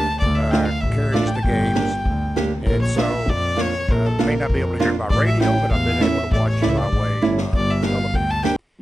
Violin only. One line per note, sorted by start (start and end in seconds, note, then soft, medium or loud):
0.00 0.19 A5 loud
0.20 0.37 D5 medium
0.35 0.52 E5 medium
0.51 0.67 G5 medium
0.65 0.82 F5 medium
0.81 1.14 E5 medium
1.13 1.28 D5 medium
1.27 1.37 G5 medium
1.35 1.44 A5 medium
1.43 2.36 G5 medium
2.67 2.81 A#4 medium
2.82 3.00 C#5 medium
2.98 3.31 E5 medium
3.29 3.62 D5 medium
3.61 3.92 C#5 loud
3.91 4.08 A#4 medium
4.06 4.21 A4 medium
4.21 4.32 A4 medium
4.32 4.81 A#4 medium
5.10 5.24 D5 medium
5.26 5.40 E5 medium
5.42 5.70 G5 medium
5.72 6.03 F5 medium
6.02 6.32 E5 loud
6.32 6.46 D5 medium
6.48 6.65 C#5 medium
6.63 6.71 D5 medium
6.69 6.79 E5 medium
6.77 7.23 D5 medium
7.56 7.72 D5 medium
7.71 7.85 E5 medium
7.85 8.17 F5 medium
8.15 8.32 G5 medium
8.30 8.44 A5 loud
8.44 8.56 G5 medium